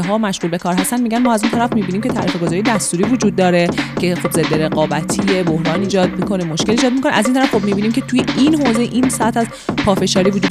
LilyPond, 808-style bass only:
\new Staff \with { instrumentName = "808-style bass" } { \clef bass \time 4/4 \key b \lydian \tempo 4 = 160 r1 | fis,,8 fis,,4 fis,,8 r8 fis,,4 r8 | fis,,8 fis,,8 eis,,16 r8 fis,,8. fis,,4 fis,,8 | b,,8 b,,4 b,,4 b,,8. b,16. b,,16. |
b,,8 b,,8 r8 b,,8 r2 | fis,,8 fis,,4~ fis,,16 fis,,8 fis,16 fis,,8 fis,,8. fis,16 | fis,,8 fis,,8 eis,,16 r8 fis,,8. fis,,8 fis,,4 | }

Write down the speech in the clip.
ها مشغول به کار هستن میگن ما از اون طرف می‌بینیم که تعرفه گذاری دستوری وجود داره که خب ضد رقابتی بحران ایجاد می‌کنه مشکل ایجاد می‌کنه. از این طرف خب می‌بینیم که توی این حوزه این سطح از پافشاری وجود